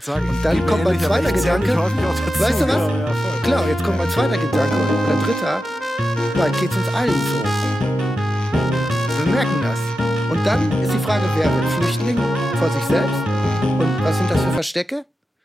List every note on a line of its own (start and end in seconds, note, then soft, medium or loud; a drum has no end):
0.15 0.52 A#1 medium
0.15 0.50 A#4 medium
0.15 high timbale medium
0.15 long guiro medium
0.51 0.81 F2 medium
0.51 0.77 C#4 medium
0.51 0.77 F4 medium
0.51 0.86 F4 medium
0.51 0.77 A#4 medium
0.51 high timbale medium
0.51 short guiro medium
0.70 high timbale medium
0.70 short guiro medium
0.88 1.17 F2 medium
0.88 1.08 F4 medium
0.88 high timbale medium
0.88 long guiro medium
1.06 1.45 A#4 medium
1.25 1.54 A#1 medium
1.25 1.50 C#4 medium
1.25 1.50 F4 medium
1.25 1.51 A#4 medium
1.25 high timbale medium
1.25 low timbale medium
1.25 short guiro medium
1.43 1.62 G#4 medium
1.43 high timbale medium
1.43 short guiro medium
1.61 1.98 G#2 medium
1.61 1.79 A#4 medium
1.61 high timbale medium
1.61 long guiro medium
1.80 2.85 C5 loud
1.97 2.27 D#2 medium
1.97 2.23 C4 medium
1.97 2.23 D#4 medium
1.97 2.24 G#4 medium
1.97 high timbale medium
1.97 short guiro medium
2.16 high timbale medium
2.16 short guiro medium
2.34 2.64 D#2 medium
2.34 high timbale medium
2.34 long guiro medium
2.53 2.61 D#5 medium
2.62 2.70 F#5 medium
2.70 3.00 G#2 medium
2.70 2.96 C4 medium
2.70 2.96 D#4 medium
2.70 2.96 G#4 medium
2.70 3.05 G#5 medium
2.70 high timbale medium
2.70 short guiro medium
2.89 high timbale medium
2.89 short guiro medium
3.07 3.44 A#2 medium
3.07 3.45 A#4 medium
3.07 high timbale medium
3.07 long guiro medium
3.43 3.73 F2 medium
3.43 3.69 C#4 medium
3.43 3.80 F4 medium
3.43 3.69 F4 medium
3.43 3.69 A#4 medium
3.43 high timbale medium
3.43 short guiro medium
3.62 high timbale medium
3.62 short guiro medium
3.79 4.09 F2 medium
3.79 3.97 F4 medium
3.79 high timbale medium
3.79 long guiro medium
3.98 4.32 A#4 medium
4.16 4.45 A#2 medium
4.16 4.42 C#4 medium
4.16 4.42 F4 medium
4.16 4.42 A#4 medium
4.16 high timbale medium
4.16 low timbale medium
4.16 short guiro medium
4.35 4.52 C#5 medium
4.35 high timbale medium
4.35 short guiro medium
4.53 4.66 G#2 medium
4.53 4.64 C4 medium
4.53 4.65 D#4 medium
4.53 4.65 G#4 medium
4.53 4.70 C5 loud
4.53 high timbale medium
4.53 long guiro loud
4.71 4.85 G#2 medium
4.71 4.83 C4 medium
4.71 4.83 D#4 medium
4.71 4.83 G#4 medium
4.71 5.58 C5 medium
4.71 high timbale medium
4.71 long guiro medium
4.89 5.03 G#2 medium
4.89 5.01 C4 loud
4.89 5.01 D#4 loud
4.89 5.01 G#4 medium
4.89 high timbale medium
4.89 long guiro medium
5.07 5.21 G#2 medium
5.07 5.19 C4 medium
5.07 5.19 D#4 medium
5.07 5.19 G#4 medium
5.07 high timbale medium
5.07 long guiro medium
5.62 5.79 A#4 medium
5.81 6.00 C5 medium
5.98 6.28 A#2 medium
5.98 6.15 C#5 loud
5.98 high conga soft
5.98 high timbale medium
5.98 long guiro medium
6.16 6.23 C#4 medium
6.16 6.24 F4 medium
6.16 6.33 A#4 medium
6.16 6.24 A#4 medium
6.34 6.64 C#3 medium
6.34 6.61 C#4 medium
6.34 6.61 F4 medium
6.34 6.52 A#4 medium
6.34 6.61 C5 medium
6.34 high conga medium
6.34 high timbale medium
6.34 short guiro medium
6.53 6.61 C#5 loud
6.53 high timbale medium
6.53 short guiro medium
6.71 7.01 A#2 medium
6.71 7.05 A#4 medium
6.71 high conga soft
6.71 high timbale medium
6.71 long guiro medium
7.08 7.37 C#3 medium
7.08 7.27 C#4 medium
7.08 7.27 F4 medium
7.08 7.42 A#4 loud
7.08 7.27 A#4 medium
7.08 high conga medium
7.08 high timbale medium
7.08 short guiro medium
7.26 high timbale medium
7.26 short guiro medium
7.44 7.73 G#2 medium
7.44 7.78 G#4 loud
7.44 high conga soft
7.44 high timbale medium
7.44 long guiro medium
7.63 7.69 C4 medium
7.63 7.69 D#4 medium
7.63 7.69 G#4 medium
7.81 8.10 C3 medium
7.81 8.06 C4 medium
7.81 8.06 D#4 medium
7.81 8.07 A#4 medium
7.81 high conga medium
7.81 high timbale medium
7.81 short guiro medium
7.99 8.16 F#4 medium
7.99 high timbale medium
7.99 short guiro medium
8.17 8.46 G#2 medium
8.17 8.55 G#4 medium
8.17 high conga soft
8.17 high timbale medium
8.17 long guiro medium
8.53 8.82 C3 medium
8.53 8.73 C4 medium
8.53 8.73 D#4 medium
8.53 8.73 G#4 medium
8.53 8.71 A#4 medium
8.53 high conga medium
8.53 low conga medium
8.53 high timbale medium
8.53 low timbale medium
8.53 short guiro medium
8.72 8.89 C5 medium
8.72 high timbale medium
8.72 short guiro medium
8.90 9.19 A#2 medium
8.90 9.07 C#5 loud
8.90 high conga soft
8.90 high timbale medium
8.90 long guiro medium
9.08 9.14 C#4 medium
9.08 9.15 F4 medium
9.08 9.25 A#4 loud
9.08 9.15 A#4 medium
9.26 9.55 C#3 medium
9.26 9.52 C#4 medium
9.26 9.52 F4 medium
9.26 9.52 G#4 medium
9.26 9.43 A#4 medium
9.26 high conga medium
9.26 high timbale medium
9.26 short guiro medium
9.43 9.63 C#5 loud
9.43 high timbale medium
9.43 short guiro medium
9.62 9.91 A#2 medium
9.62 9.98 A#4 medium
9.62 high conga soft
9.62 high timbale medium
9.62 long guiro medium
9.98 10.28 A#2 medium
9.98 10.18 C#4 medium
9.98 10.18 F4 medium
9.98 10.32 A#4 medium
9.98 10.18 A#4 medium
9.98 high conga medium
9.98 high timbale medium
9.98 short guiro medium
10.16 high timbale medium
10.16 short guiro medium
10.34 10.64 G#2 medium
10.34 10.69 G#4 medium
10.34 high conga soft
10.34 high timbale medium
10.34 long guiro medium
10.53 10.60 C4 medium
10.53 10.60 D#4 medium
10.53 10.60 G#4 medium
10.53 low conga medium
10.71 11.01 C3 medium
10.71 10.97 C4 medium
10.71 10.97 D#4 medium
10.71 10.97 A#4 medium
10.71 high conga medium
10.71 high timbale medium
10.71 short guiro medium
10.89 10.97 F#4 medium
10.89 high timbale medium
10.89 short guiro medium
11.07 11.37 G#2 medium
11.07 11.41 C4 medium
11.07 11.42 G#4 medium
11.07 high conga soft
11.07 high timbale medium
11.07 long guiro medium
11.44 11.73 C3 medium
11.44 11.63 C4 medium
11.44 11.61 D#4 medium
11.44 11.63 D#4 medium
11.44 11.63 G#4 medium
11.44 11.64 A#4 medium
11.44 high conga medium
11.44 low conga medium
11.44 high timbale medium
11.44 low timbale medium
11.44 short guiro medium
11.62 11.80 D#4 medium
11.62 11.81 C5 medium
11.62 high timbale medium
11.62 short guiro medium
11.81 12.10 A#2 medium
11.81 11.89 F4 medium
11.81 11.89 C#5 medium
11.81 high conga soft
11.81 high timbale medium
11.81 long guiro medium
11.99 12.05 C#4 medium
11.99 12.05 F4 medium
11.99 12.06 A#4 medium
12.17 12.46 C#3 medium
12.17 12.42 C#4 medium
12.17 12.34 C#4 medium
12.17 12.43 F4 medium
12.17 12.37 A#4 medium
12.17 12.43 A#4 medium
12.17 high conga medium
12.17 high timbale medium
12.17 short guiro medium
12.35 12.53 F4 medium
12.35 12.55 C#5 medium
12.35 high timbale medium
12.35 short guiro medium
12.53 12.83 A#2 medium
12.53 12.88 C#4 medium
12.53 12.89 A#4 medium
12.53 high conga soft
12.53 high timbale medium
12.53 long guiro medium
12.89 13.19 C#3 medium
12.89 13.08 C#4 medium
12.89 13.23 C#4 medium
12.89 13.09 F4 medium
12.89 13.28 A#4 medium
12.89 13.09 A#4 medium
12.89 high conga medium
12.89 high timbale medium
12.89 low timbale medium
12.89 short guiro medium
13.08 high timbale medium
13.08 short guiro medium
13.26 13.55 G#2 medium
13.26 13.62 C4 medium
13.26 13.63 G#4 medium
13.26 high conga soft
13.26 high timbale medium
13.26 long guiro medium
13.44 13.50 C4 medium
13.44 13.50 D#4 medium
13.44 13.51 G#4 medium
13.44 low conga medium
13.62 13.91 C3 medium
13.62 13.88 C4 medium
13.62 13.88 D#4 medium
13.62 13.88 G#4 medium
13.62 high conga medium
13.62 high timbale medium
13.62 short guiro medium
13.80 13.97 A#3 medium
13.80 14.01 F#4 medium
13.80 high timbale medium
13.80 short guiro medium
13.98 14.27 G#2 medium
13.98 14.35 C4 medium
13.98 14.35 G#4 medium
13.98 high conga soft
13.98 high timbale medium
13.98 long guiro medium
14.35 14.58 C3 medium
14.35 14.54 C4 medium
14.35 14.54 D#4 medium
14.35 14.51 D#4 medium
14.35 14.54 G#4 medium
14.35 14.55 A#4 medium
14.35 high conga medium
14.35 low conga medium
14.35 high timbale medium
14.35 low timbale medium
14.35 short guiro medium
14.53 14.58 D#4 medium
14.53 14.58 C5 medium
14.53 high timbale medium
14.53 short guiro medium